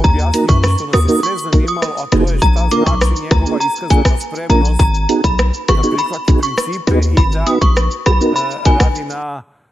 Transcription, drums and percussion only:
0.04 kick, shaker
0.19 shaker
0.34 closed hi-hat, shaker
0.48 kick, shaker
0.63 cross-stick, shaker
0.78 shaker
0.93 cross-stick, closed hi-hat, shaker
1.08 shaker
1.23 shaker
1.38 shaker
1.53 kick, closed hi-hat, shaker
1.67 shaker
1.82 cross-stick, shaker
1.97 shaker
2.12 cross-stick, closed hi-hat, shaker
2.27 shaker
2.42 kick, shaker
2.56 shaker
2.71 closed hi-hat, shaker
2.86 kick, shaker
3.01 cross-stick, shaker
3.16 shaker
3.31 kick, cross-stick, closed hi-hat, shaker
3.46 shaker
3.61 shaker
3.76 shaker
3.90 kick, closed hi-hat, shaker
4.05 kick, cross-stick, shaker
4.20 shaker
4.35 shaker
4.50 closed hi-hat, shaker
4.65 shaker
4.80 kick, shaker
4.94 shaker
5.09 closed hi-hat, shaker
5.24 kick, shaker
5.39 cross-stick, shaker
5.54 shaker
5.68 cross-stick, closed hi-hat, shaker
5.83 shaker
5.98 shaker
6.13 shaker
6.28 kick, closed hi-hat, shaker
6.43 shaker
6.58 cross-stick, shaker
6.73 shaker
6.87 cross-stick, closed hi-hat, shaker
7.02 shaker
7.17 kick, shaker
7.32 shaker
7.47 closed hi-hat, shaker
7.62 kick, shaker
7.76 cross-stick, shaker
7.91 shaker
8.06 cross-stick, closed hi-hat, shaker
8.21 shaker
8.36 shaker
8.51 shaker
8.65 kick, closed hi-hat, shaker
8.80 kick, cross-stick, shaker
8.95 shaker
9.10 shaker

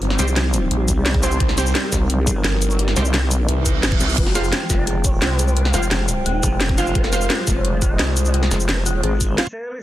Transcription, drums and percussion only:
0.02 closed hi-hat
0.10 snare
0.19 snare, closed hi-hat, shaker
0.28 shaker
0.36 snare, closed hi-hat
0.54 closed hi-hat, shaker
0.71 closed hi-hat
0.88 kick, closed hi-hat, shaker
1.06 snare, closed hi-hat
1.14 kick
1.23 snare, closed hi-hat, shaker
1.32 shaker
1.40 kick, closed hi-hat
1.49 snare
1.58 snare, closed hi-hat, shaker
1.66 shaker
1.75 snare, closed hi-hat
1.92 kick, snare, closed hi-hat, shaker
2.10 closed hi-hat
2.27 kick, closed hi-hat, shaker
2.44 snare, closed hi-hat
2.62 closed hi-hat, shaker
2.71 shaker
2.79 closed hi-hat
2.88 snare
2.96 snare, closed hi-hat, shaker
3.05 shaker
3.14 snare, closed hi-hat
3.31 closed hi-hat, shaker
3.49 closed hi-hat
3.66 kick, closed hi-hat, shaker
3.83 snare, closed hi-hat, shaker
3.92 kick
4.01 snare, closed hi-hat, shaker
4.09 shaker
4.18 kick, closed hi-hat, crash
4.27 snare
4.35 snare, closed hi-hat, shaker
4.44 shaker
4.53 snare, closed hi-hat
4.70 kick, snare, closed hi-hat, shaker
4.87 closed hi-hat
5.04 kick, closed hi-hat, shaker
5.22 snare, closed hi-hat
5.39 closed hi-hat, shaker
5.48 shaker
5.57 closed hi-hat
5.65 snare
5.74 snare, closed hi-hat, shaker
5.83 shaker
5.91 snare, closed hi-hat
6.09 closed hi-hat, shaker
6.26 closed hi-hat
6.43 kick, closed hi-hat, shaker
6.61 snare, closed hi-hat
6.69 kick
6.78 snare, closed hi-hat, shaker
6.87 shaker
6.95 kick, closed hi-hat
7.04 snare
7.13 snare, closed hi-hat, shaker
7.21 shaker
7.30 snare, closed hi-hat
7.47 kick, snare, closed hi-hat, shaker
7.65 closed hi-hat
7.82 kick, closed hi-hat, shaker
7.99 snare, closed hi-hat
8.17 closed hi-hat, shaker
8.25 shaker
8.34 closed hi-hat
8.43 snare
8.51 snare, closed hi-hat, shaker
8.60 shaker
8.69 snare, closed hi-hat
8.86 closed hi-hat, shaker
9.03 closed hi-hat
9.21 kick, closed hi-hat, shaker
9.38 snare, closed hi-hat

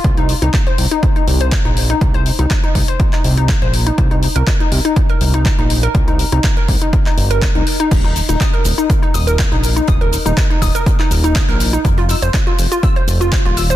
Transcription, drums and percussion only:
0.04 kick, closed hi-hat
0.17 closed hi-hat
0.29 open hi-hat
0.42 closed hi-hat
0.54 kick, clap, closed hi-hat
0.67 closed hi-hat
0.78 open hi-hat
0.91 closed hi-hat
1.03 kick, closed hi-hat
1.16 closed hi-hat
1.28 open hi-hat
1.41 closed hi-hat
1.52 kick, clap, closed hi-hat
1.65 closed hi-hat
1.77 open hi-hat
1.90 closed hi-hat
2.01 kick, closed hi-hat
2.14 closed hi-hat
2.26 open hi-hat
2.39 closed hi-hat
2.50 kick, clap, closed hi-hat
2.64 closed hi-hat
2.75 kick, open hi-hat
2.88 closed hi-hat
3.00 kick, closed hi-hat
3.13 clap, closed hi-hat
3.24 open hi-hat
3.37 closed hi-hat
3.49 kick, clap, closed hi-hat
3.62 closed hi-hat
3.74 open hi-hat
3.87 closed hi-hat
3.98 kick, closed hi-hat
4.11 closed hi-hat
4.23 open hi-hat
4.36 closed hi-hat
4.47 kick, clap, closed hi-hat
4.60 closed hi-hat
4.72 open hi-hat
4.85 closed hi-hat
4.96 kick, closed hi-hat
5.09 closed hi-hat
5.21 open hi-hat
5.34 closed hi-hat
5.45 kick, clap, closed hi-hat
5.59 closed hi-hat
5.70 open hi-hat
5.83 closed hi-hat
5.95 kick, closed hi-hat
6.08 closed hi-hat
6.19 open hi-hat
6.32 closed hi-hat
6.44 kick, clap, closed hi-hat
6.57 closed hi-hat
6.68 kick, open hi-hat
6.82 closed hi-hat
6.93 kick, closed hi-hat
7.06 clap, closed hi-hat
7.18 open hi-hat
7.31 closed hi-hat
7.42 kick, clap, closed hi-hat
7.55 closed hi-hat
7.67 open hi-hat
7.80 closed hi-hat
7.91 kick, closed hi-hat, crash, shaker
8.04 closed hi-hat
8.16 closed hi-hat, open hi-hat, shaker
8.28 closed hi-hat, shaker
8.40 kick, snare, clap, closed hi-hat, shaker
8.54 closed hi-hat
8.64 closed hi-hat, open hi-hat, shaker
8.78 closed hi-hat, shaker
8.90 kick, closed hi-hat, shaker
9.03 closed hi-hat
9.14 closed hi-hat, open hi-hat, shaker
9.27 closed hi-hat, shaker
9.38 kick, snare, clap, closed hi-hat, shaker
9.52 closed hi-hat
9.63 closed hi-hat, open hi-hat, shaker
9.77 closed hi-hat, shaker
9.87 kick, closed hi-hat, shaker
10.01 closed hi-hat
10.12 closed hi-hat, open hi-hat, shaker
10.26 closed hi-hat, shaker
10.37 kick, snare, clap, closed hi-hat, shaker
10.51 closed hi-hat
10.62 kick, closed hi-hat, open hi-hat, shaker
10.75 closed hi-hat, shaker
10.86 kick, closed hi-hat, shaker
11.00 clap, closed hi-hat
11.11 closed hi-hat, open hi-hat, shaker
11.24 closed hi-hat, shaker
11.35 kick, snare, clap, closed hi-hat, shaker
11.49 snare, closed hi-hat
11.60 closed hi-hat, open hi-hat, shaker
11.73 closed hi-hat, shaker
11.85 kick, closed hi-hat, shaker
11.98 closed hi-hat
12.09 closed hi-hat, open hi-hat, shaker
12.22 closed hi-hat, shaker
12.34 kick, snare, clap, closed hi-hat, shaker
12.47 closed hi-hat
12.58 closed hi-hat, open hi-hat, shaker
12.72 closed hi-hat, shaker
12.83 kick, closed hi-hat, shaker
12.96 closed hi-hat
13.08 closed hi-hat, open hi-hat, shaker
13.21 closed hi-hat, shaker
13.32 kick, snare, clap, closed hi-hat, shaker
13.45 closed hi-hat
13.57 closed hi-hat, open hi-hat, shaker
13.70 closed hi-hat, shaker

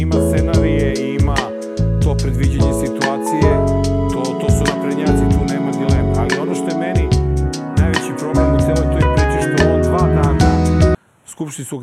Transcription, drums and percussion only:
0.12 closed hi-hat
0.37 kick, maracas
0.54 kick, closed hi-hat, maracas
0.79 maracas
0.95 closed hi-hat, maracas
1.19 kick, maracas
1.36 finger snap, cross-stick, closed hi-hat, maracas
1.62 maracas
1.77 closed hi-hat
2.02 kick, maracas
2.19 closed hi-hat, maracas
2.43 kick, maracas
2.60 kick, closed hi-hat, maracas
2.85 maracas
3.01 finger snap, cross-stick, closed hi-hat, maracas
3.27 maracas
3.42 kick, closed hi-hat
3.67 maracas
3.84 closed hi-hat, maracas
4.09 maracas
4.25 closed hi-hat, maracas
4.49 kick, maracas
4.66 finger snap, cross-stick, closed hi-hat, maracas
4.91 maracas
5.07 closed hi-hat
5.31 kick, maracas
5.48 closed hi-hat, maracas
5.73 maracas
5.89 kick, closed hi-hat, maracas
6.14 maracas
6.30 finger snap, cross-stick, closed hi-hat, maracas
6.55 maracas
6.70 closed hi-hat
6.95 kick, maracas
7.12 kick, closed hi-hat, maracas
7.37 maracas
7.53 closed hi-hat, maracas
7.77 kick, maracas
7.94 finger snap, cross-stick, closed hi-hat, maracas
8.18 maracas
8.35 open hi-hat, maracas
8.59 kick, maracas
8.76 closed hi-hat, maracas
9.00 kick, maracas
9.17 kick, closed hi-hat, maracas
9.41 maracas
9.58 finger snap, cross-stick, closed hi-hat, maracas
9.83 maracas
9.98 closed hi-hat, maracas
10.23 kick, maracas
10.40 kick, closed hi-hat, crash, maracas
10.65 maracas
10.80 kick, closed hi-hat, maracas

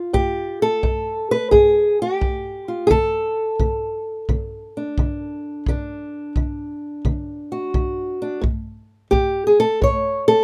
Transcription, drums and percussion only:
0.14 kick
0.83 kick
1.52 kick
2.22 kick
2.91 kick
3.60 kick
4.29 kick
4.98 kick
5.66 kick
6.36 kick
7.05 kick
7.74 kick
8.44 kick
9.13 kick
9.82 kick

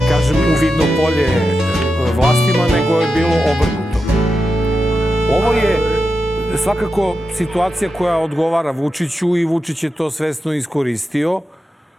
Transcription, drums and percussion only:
0.17 snare
0.33 brush sweep, snare
0.81 snare, hi-hat pedal
1.28 brush sweep, snare
1.74 snare, hi-hat pedal
2.05 snare
2.21 brush sweep, snare
2.68 snare, hi-hat pedal
3.30 snare
3.46 snare
3.62 snare, hi-hat pedal
3.93 kick, crash
4.09 kick, crash
4.40 cymbal swell

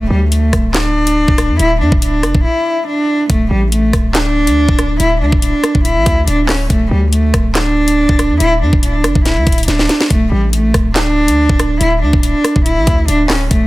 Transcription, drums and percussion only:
0.32 closed hi-hat
0.53 kick, cross-stick, closed hi-hat
0.74 snare, clap, closed hi-hat
1.07 closed hi-hat
1.28 kick
1.38 cross-stick, closed hi-hat
1.59 closed hi-hat
1.92 kick
2.02 closed hi-hat
2.23 cross-stick, closed hi-hat
2.35 kick
3.30 kick, closed hi-hat
3.72 closed hi-hat
3.93 kick, cross-stick, closed hi-hat
4.15 snare, clap, closed hi-hat
4.47 closed hi-hat
4.69 kick
4.79 cross-stick, closed hi-hat
5.00 closed hi-hat
5.32 kick
5.42 closed hi-hat
5.64 cross-stick, closed hi-hat
5.75 kick
5.85 closed hi-hat
6.06 kick, closed hi-hat
6.28 closed hi-hat
6.49 cross-stick, snare, clap, open hi-hat
6.70 kick, closed hi-hat
7.13 closed hi-hat
7.34 kick, cross-stick, closed hi-hat
7.55 snare, clap, closed hi-hat
7.88 closed hi-hat
8.09 kick
8.19 cross-stick, closed hi-hat
8.40 closed hi-hat
8.73 kick
8.83 closed hi-hat
9.04 cross-stick, closed hi-hat
9.15 kick
9.26 snare, closed hi-hat
9.47 kick, closed hi-hat
9.52 closed hi-hat
9.58 closed hi-hat
9.63 closed hi-hat
9.68 snare, closed hi-hat
9.79 snare
9.89 snare, closed hi-hat
10.01 snare
10.10 kick, closed hi-hat
10.53 closed hi-hat
10.74 kick, cross-stick, closed hi-hat
10.96 snare, clap, closed hi-hat
11.28 closed hi-hat
11.49 kick
11.59 cross-stick, closed hi-hat
11.81 closed hi-hat
12.13 kick
12.23 closed hi-hat
12.44 cross-stick, closed hi-hat
12.56 kick
12.66 closed hi-hat
12.87 kick, closed hi-hat
13.08 closed hi-hat
13.30 cross-stick, snare, clap, open hi-hat
13.51 kick, closed hi-hat

